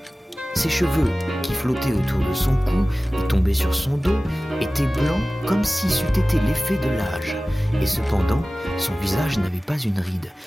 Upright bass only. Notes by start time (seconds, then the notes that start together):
0.56 C#2
1.02 F2
1.48 C#2
1.95 C2
2.20 F1
2.40 F#1
2.86 A#1
3.32 C#2
3.78 D#2
4.05 C#2
4.25 D#2
4.71 C2
5.17 A#1
5.63 F2
5.88 F#1
6.09 G#1
6.55 C2
7.01 D#2
7.47 G#1
7.73 C2
7.93 C#2
8.39 D#2
8.66 F2
8.85 C#2
9.33 D#2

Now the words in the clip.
Ses cheveux, qui flottaient autour de son cou et tombaient sur son dos, étaient blancs comme si c'eût été l'effet de l'âge, et cependant son visage n'avait pas une ride,